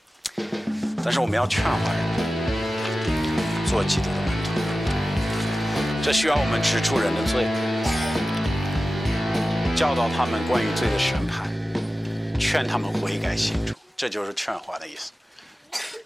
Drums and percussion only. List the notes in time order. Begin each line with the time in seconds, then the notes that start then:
0.38 snare
0.52 snare
0.67 high tom
0.83 high tom
0.98 mid tom
1.13 mid tom
1.27 floor tom
1.43 floor tom
1.58 kick, ride
1.88 ride, tambourine
2.18 snare, ride, tambourine
2.48 kick, ride
2.78 ride, tambourine
3.07 kick, ride, tambourine
3.38 snare, ride, tambourine
3.67 kick, ride, tambourine
3.97 kick, ride
4.27 kick, ride
4.57 snare, ride, tambourine
4.87 kick, ride
5.16 kick, ride, tambourine
5.46 ride, tambourine
5.76 snare, ride, tambourine
6.06 ride, tambourine
6.36 kick, crash
6.66 ride, tambourine
6.96 snare, ride, tambourine
7.26 kick, ride
7.54 ride, tambourine
7.84 kick, ride, tambourine
8.14 snare, ride, tambourine
8.44 kick, ride, tambourine
8.74 kick, ride, tambourine
9.05 kick, ride, tambourine
9.34 snare, ride, tambourine
9.65 kick, ride, tambourine
9.96 ride, tambourine
10.25 ride, tambourine
10.54 snare, ride, tambourine
10.83 kick, ride, tambourine
11.15 kick, ride
11.44 ride
11.75 snare, ride
12.05 ride
12.35 kick, ride
12.65 ride
12.95 snare, ride
13.25 kick, ride
13.40 snare
13.54 kick, ride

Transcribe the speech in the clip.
但是我们要劝化人做基督的门徒，这需要我们指出人的罪，教导他们关于罪的审判，劝他们悔改信主，这就是劝化的意思。